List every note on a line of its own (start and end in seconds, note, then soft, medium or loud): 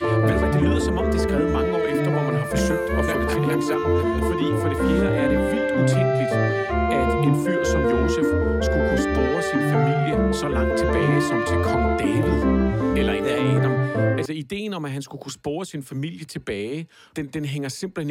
0.00 0.28 A2 medium
0.00 0.22 F4 medium
0.00 0.14 A4 medium
0.00 0.61 D5 medium
0.22 0.33 A3 medium
0.22 0.61 D4 medium
0.32 0.48 D2 medium
0.42 0.52 A4 medium
0.51 0.59 D3 medium
0.60 0.78 E2 medium
0.60 0.98 C4 medium
0.60 0.72 D4 medium
0.60 1.00 F4 medium
0.80 0.97 D2 medium
0.80 0.90 A4 medium
0.98 1.23 D2 medium
0.98 1.10 A3 medium
0.98 2.46 E4 medium
0.98 1.36 G4 medium
1.18 1.29 A4 medium
1.27 1.35 C2 medium
1.36 1.48 D4 medium
1.36 1.72 A4 medium
1.47 1.63 D2 medium
1.56 1.77 A4 medium
1.73 2.15 A4 medium
1.94 2.26 D3 medium
1.94 2.04 D4 medium
2.13 2.34 A4 medium
2.13 2.53 D5 medium
2.31 2.40 D3 medium
2.51 2.67 C2 medium
2.51 2.61 A3 medium
2.51 4.80 F4 medium
2.51 2.88 C5 medium
2.70 2.91 A4 medium
2.88 3.05 D2 medium
2.88 3.31 D5 medium
3.08 3.19 A3 medium
3.17 3.33 D2 medium
3.27 3.37 A4 medium
3.35 3.52 D3 medium
3.46 3.67 D4 medium
3.46 3.55 A#4 medium
3.67 4.01 A4 medium
3.83 4.00 F2 medium
3.83 3.95 A4 medium
4.03 4.13 A3 medium
4.03 4.44 F4 medium
4.12 4.28 D2 medium
4.22 4.32 A4 medium
4.41 4.51 D4 medium
4.41 4.81 A4 medium
4.50 4.58 A2 medium
4.60 4.80 G2 medium
4.60 4.70 A4 medium
4.78 5.03 C2 medium
4.78 4.90 C4 medium
4.78 5.94 D4 medium
4.78 5.16 A#4 medium
4.99 5.09 G4 medium
5.08 5.16 A2 medium
5.17 5.28 C4 medium
5.17 5.52 C5 medium
5.27 5.43 C2 medium
5.36 5.57 G4 medium
5.56 5.91 C5 medium
5.74 6.07 C3 medium
5.74 5.85 C4 medium
5.93 6.71 G4 medium
5.93 6.14 G4 medium
5.93 6.29 E5 medium
6.12 6.20 C3 medium
6.31 6.48 A2 medium
6.31 6.41 A3 medium
6.31 6.72 D5 medium
6.50 6.71 G4 medium
6.69 6.86 D2 medium
6.69 7.44 F4 medium
6.69 7.27 F5 medium
6.88 6.99 A#3 medium
6.98 7.14 D2 medium
7.07 7.18 A#4 medium
7.17 7.33 D3 medium
7.26 7.47 D4 medium
7.45 8.37 F4 medium
7.45 7.86 C5 medium
7.64 7.81 D2 medium
7.64 7.75 A#4 medium
7.83 7.94 A#3 medium
7.83 8.22 A#4 medium
7.94 8.10 D2 medium
8.02 8.13 A#4 medium
8.22 8.32 D4 medium
8.22 8.62 A#4 medium
8.32 8.40 F2 medium
8.41 8.58 D2 medium
8.41 8.52 A4 medium
8.59 8.85 D2 medium
8.59 8.71 A3 medium
8.59 10.08 G4 medium
8.59 9.00 C5 medium
8.80 8.90 A4 medium
8.89 8.97 C2 medium
8.98 9.09 D4 medium
8.98 9.36 D5 medium
9.08 9.24 D2 medium
9.17 9.38 A4 medium
9.36 9.76 D5 medium
9.55 9.88 D3 medium
9.55 9.66 D4 medium
9.74 9.95 A4 medium
9.74 10.14 F5 medium
9.94 10.02 D3 medium
10.13 10.29 C2 medium
10.13 10.23 A3 medium
10.13 12.00 F4 medium
10.13 10.54 A4 medium
10.31 10.52 A4 medium
10.51 10.67 D2 medium
10.51 10.91 C5 medium
10.70 10.80 A3 medium
10.80 10.96 D2 medium
10.88 10.99 A4 medium
10.88 11.28 D5 medium
10.99 11.15 D3 medium
11.08 11.29 D4 medium
11.29 11.64 D5 medium
11.47 11.63 F2 medium
11.47 11.57 A4 medium
11.65 11.76 A3 medium
11.65 12.07 F5 medium
11.76 11.92 D2 medium
11.84 11.95 A4 medium
12.04 12.14 D4 medium
12.04 12.44 D4 medium
12.04 12.46 F4 medium
12.14 12.22 A2 medium
12.23 12.44 D2 medium
12.23 12.33 A4 medium
12.42 12.67 C2 medium
12.42 12.52 C4 medium
12.42 12.80 E4 medium
12.42 12.84 G4 medium
12.61 12.71 G4 medium
12.71 12.79 A2 medium
12.80 12.90 C4 medium
12.80 13.97 D4 medium
12.80 13.19 A4 medium
12.90 13.06 C2 medium
12.99 13.20 G4 medium
13.22 13.60 A4 medium
13.37 13.70 C3 medium
13.37 13.48 C4 medium
13.56 13.77 G4 medium
13.56 13.96 D5 medium
13.76 13.84 C3 medium
13.94 14.11 A2 medium
13.94 14.05 A3 medium
13.94 14.26 C4 medium
13.94 14.14 C5 medium
14.14 14.26 G4 medium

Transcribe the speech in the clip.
Ved altså. du hvad, det lyder som om, det er skrevet mange år efter, hvor man har forsøgt at få det til at hænge sammen. Fordi for det fjerde er det vildt utænkeligt, at en fyr som Josef skulle kunne spore sin familie så langt tilbage som til kong David eller endda ja. Adam. Altså ideen om, at han skulle kunne spore sin familie tilbage, den, den hænger simpelthen